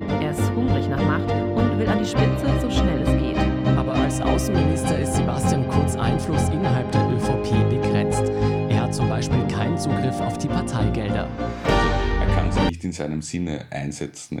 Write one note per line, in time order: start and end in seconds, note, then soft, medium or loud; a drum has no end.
0.00 0.65 G2 medium
0.00 2.17 D3 medium
0.00 0.99 G#3 medium
0.00 2.13 A#3 loud
0.00 2.14 F4 loud
0.08 0.16 G1 medium
0.08 0.21 G1 medium
0.08 0.17 G2 medium
0.08 0.17 D4 medium
0.08 0.18 A#4 medium
0.08 0.17 F5 medium
0.38 0.46 G1 medium
0.38 0.51 G1 medium
0.38 0.48 G2 loud
0.38 0.47 D4 medium
0.38 0.47 A#4 medium
0.38 0.46 F5 medium
0.68 0.76 G1 medium
0.68 0.80 G1 medium
0.68 0.77 G2 medium
0.68 0.77 D4 medium
0.68 0.77 A#4 medium
0.68 0.76 F5 medium
0.98 1.06 G1 medium
0.98 1.10 G1 medium
0.98 1.07 G2 medium
0.98 4.38 G3 medium
0.98 1.06 D4 medium
0.98 1.08 A#4 medium
0.98 1.06 F5 medium
1.27 1.36 G1 medium
1.27 1.40 G1 medium
1.27 1.36 G2 medium
1.27 1.36 D4 medium
1.27 1.35 A#4 medium
1.27 1.37 F5 medium
1.57 1.70 G1 medium
1.57 1.66 G1 medium
1.57 1.66 G2 medium
1.57 1.65 D4 medium
1.57 1.66 A#4 medium
1.57 1.66 F5 medium
1.87 1.95 G1 medium
1.87 2.00 G1 medium
1.87 1.95 G2 medium
1.87 1.95 D4 medium
1.87 1.96 A#4 medium
1.87 1.96 F5 medium
2.16 2.24 C2 loud
2.16 2.29 C2 medium
2.16 2.25 C3 loud
2.16 6.93 C3 medium
2.16 2.25 C4 medium
2.16 6.76 C4 loud
2.16 4.56 D#4 loud
2.16 2.26 G4 medium
2.16 2.26 D#5 medium
2.47 2.55 C2 medium
2.47 2.59 C2 medium
2.47 2.56 C3 medium
2.47 2.55 C4 medium
2.47 2.55 G4 medium
2.47 2.55 D#5 medium
2.76 2.84 C2 loud
2.76 2.88 C2 medium
2.76 2.85 C3 medium
2.76 2.85 C4 medium
2.76 2.84 G4 medium
2.76 2.84 D#5 medium
3.05 3.13 C2 medium
3.05 3.17 C2 medium
3.05 3.14 C3 medium
3.05 3.14 C4 medium
3.05 3.14 G4 medium
3.05 3.14 D#5 medium
3.34 3.42 C2 medium
3.34 3.47 C2 loud
3.34 3.44 C3 loud
3.34 3.45 C4 medium
3.34 3.46 G4 medium
3.34 3.43 D#5 medium
3.65 3.73 C2 medium
3.65 3.77 C2 medium
3.65 3.74 C3 medium
3.65 3.75 C4 medium
3.65 3.75 G4 medium
3.65 3.73 D#5 medium
3.94 4.06 C2 medium
3.94 4.03 C2 medium
3.94 4.03 C3 medium
3.94 4.04 C4 medium
3.94 4.05 G4 medium
3.94 4.03 D#5 medium
4.25 4.33 C2 medium
4.25 4.37 C2 medium
4.25 4.33 C3 medium
4.25 4.34 C4 medium
4.25 4.35 G4 medium
4.25 4.34 D#5 medium
4.54 4.63 F1 loud
4.54 4.67 F1 medium
4.54 4.62 F2 medium
4.54 9.26 G#3 medium
4.54 4.63 C4 medium
4.54 6.76 G4 loud
4.54 4.64 G#4 medium
4.54 4.63 G5 medium
4.84 4.92 F1 medium
4.84 4.97 F1 medium
4.84 4.92 F2 medium
4.84 4.92 C4 medium
4.84 4.93 G#4 medium
4.84 4.92 G5 medium
5.14 5.26 F1 medium
5.14 5.22 F1 medium
5.14 5.22 F2 medium
5.14 5.22 C4 medium
5.14 5.22 G#4 medium
5.14 5.22 G5 medium
5.43 5.52 F1 medium
5.43 5.56 F1 medium
5.43 5.52 F2 medium
5.43 5.52 C4 medium
5.43 5.51 G#4 medium
5.43 5.53 G5 medium
5.73 5.85 F1 medium
5.73 5.82 F1 medium
5.73 5.82 F2 medium
5.73 5.81 C4 medium
5.73 5.81 G#4 medium
5.73 5.82 G5 medium
6.03 6.11 F1 medium
6.03 6.15 F1 medium
6.03 6.11 F2 medium
6.03 6.12 C4 medium
6.03 6.12 G#4 medium
6.03 6.12 G5 medium
6.33 6.45 F1 medium
6.33 6.41 F1 medium
6.33 6.41 F2 medium
6.33 6.42 C4 medium
6.33 6.42 G#4 medium
6.33 6.41 G5 medium
6.62 6.74 F1 medium
6.62 6.72 F1 medium
6.62 6.71 F2 medium
6.62 6.72 C4 medium
6.62 6.72 G#4 medium
6.62 6.71 G5 medium
6.92 7.04 G#1 medium
6.92 7.02 G#1 medium
6.92 7.01 G#2 medium
6.92 9.26 D#3 medium
6.92 9.27 C4 loud
6.92 7.02 C4 medium
6.92 7.00 G#4 medium
6.92 9.26 G#4 loud
6.92 7.01 G#5 medium
7.21 7.34 G#1 medium
7.21 7.32 G#1 medium
7.21 7.30 G#2 medium
7.21 7.31 C4 medium
7.21 7.30 G#4 medium
7.21 7.31 G#5 medium
7.52 7.64 G#1 medium
7.52 7.61 G#1 medium
7.52 7.60 G#2 medium
7.52 7.61 C4 medium
7.52 7.61 G#4 medium
7.52 7.60 G#5 medium
7.82 7.94 G#1 medium
7.82 7.91 G#1 medium
7.82 7.90 G#2 medium
7.82 7.90 C4 medium
7.82 7.90 G#4 medium
7.82 7.91 G#5 medium
8.11 8.19 G#1 medium
8.11 8.24 G#1 medium
8.11 8.19 G#2 medium
8.11 8.20 C4 medium
8.11 8.19 G#4 medium
8.11 8.21 G#5 medium
8.41 8.49 G#1 medium
8.41 8.54 G#1 medium
8.41 8.49 G#2 medium
8.41 8.49 C4 medium
8.41 8.50 G#4 medium
8.41 8.51 G#5 medium
8.70 8.78 G#1 medium
8.70 8.83 G#1 medium
8.70 8.79 G#2 medium
8.70 8.79 C4 medium
8.70 8.80 G#4 medium
8.70 8.79 G#5 medium
9.00 9.08 G#1 medium
9.00 9.13 G#1 medium
9.00 9.09 G#2 medium
9.00 9.09 C4 medium
9.00 9.09 G#4 medium
9.00 9.08 G#5 medium
9.30 9.38 G1 medium
9.30 9.42 G1 medium
9.30 10.16 G2 loud
9.30 9.39 G2 medium
9.30 11.34 F3 medium
9.30 10.47 A#3 medium
9.30 11.38 D4 medium
9.30 9.39 D4 medium
9.30 10.47 G4 medium
9.30 9.39 A#4 medium
9.30 9.38 F5 medium
9.30 reverse cymbal medium
9.59 9.67 G1 medium
9.59 9.72 G1 medium
9.59 9.68 G2 medium
9.59 9.68 D4 medium
9.59 9.68 A#4 medium
9.59 9.67 F5 medium
9.89 9.97 G1 medium
9.89 10.02 G1 medium
9.89 9.98 G2 medium
9.89 9.98 D4 medium
9.89 9.97 A#4 medium
9.89 9.98 F5 medium
10.18 10.31 G1 medium
10.18 10.28 G1 medium
10.18 10.28 G2 medium
10.18 10.27 D4 medium
10.18 10.26 A#4 medium
10.18 10.29 F5 medium
10.48 10.57 A#1 medium
10.48 10.61 A#1 medium
10.48 10.57 A#2 medium
10.48 11.38 C4 medium
10.48 10.57 D4 medium
10.48 11.39 F4 medium
10.48 10.56 C5 medium
10.48 10.58 F5 medium
10.78 10.86 A#1 medium
10.78 10.90 A#1 medium
10.78 10.87 A#2 medium
10.78 10.86 D4 medium
10.78 10.86 C5 medium
10.78 10.88 F5 medium
11.08 11.20 A#1 medium
11.08 11.16 A#1 medium
11.08 11.17 A#2 medium
11.08 11.17 D4 medium
11.08 11.17 C5 medium
11.08 11.17 F5 medium
11.37 11.50 A#1 medium
11.37 11.46 A#1 medium
11.37 11.47 A#2 medium
11.37 11.46 D4 medium
11.37 11.46 C5 medium
11.37 11.47 F5 medium
11.66 11.95 G1 loud
11.66 11.96 G1 loud
11.66 12.53 G2 loud
11.66 11.96 G2 loud
11.66 12.69 D3 loud
11.66 12.69 G3 loud
11.66 12.69 A#3 loud
11.66 11.96 D4 loud
11.66 12.69 G4 loud
11.66 11.96 A#4 loud
11.66 11.96 G5 loud
11.66 concert bass drum medium
11.66 crash medium
11.66 sub drop medium
11.97 12.05 G1 medium
11.97 12.10 G1 medium
11.97 12.06 G2 medium
11.97 12.06 D4 medium
11.97 12.07 A#4 medium
11.97 12.07 G5 medium
12.26 12.34 G1 medium
12.26 12.39 G1 medium
12.26 12.36 G2 medium
12.26 12.36 D4 medium
12.26 12.35 G4 medium
12.26 12.36 D5 medium
12.56 12.64 G1 loud
12.56 12.69 G1 loud
12.56 12.65 G2 loud
12.56 12.69 D4 medium
12.56 12.69 A#4 medium
12.56 12.69 G5 medium